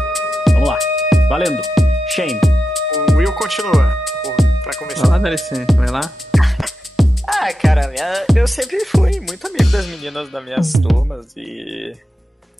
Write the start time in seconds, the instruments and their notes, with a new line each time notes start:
Already playing: synth texture D#5
0.15 shaker
0.33 shaker
0.47 kick, shaker
0.65 shaker
0.81 shaker
0.98 shaker
1.12 kick, shaker
1.46 shaker
1.63 shaker
1.77 kick, shaker
2.11 shaker
2.29 shaker
2.43 kick, shaker
2.76 shaker
2.93 shaker
3.08 kick, shaker
3.26 shaker
3.41 shaker
3.59 shaker
3.73 kick, shaker
4.07 shaker
4.24 shaker
4.39 kick, shaker
4.72 shaker
4.90 shaker
5.04 kick, shaker
5.38 shaker
5.55 shaker
5.69 kick, shaker
5.87 shaker
6.02 shaker
6.20 shaker
6.34 kick, shaker
6.67 shaker
6.85 shaker
6.99 kick, shaker
7.17 shaker
7.32 shaker
7.50 shaker
7.64 kick, shaker
7.82 shaker
7.97 shaker
8.15 shaker
8.29 kick, shaker
8.47 shaker
8.62 shaker
8.79 shaker
8.94 kick, shaker
9.13 shaker
9.28 shaker
9.45 shaker
9.59 kick, crash
10.57 mid tom
10.75 floor tom
10.90 kick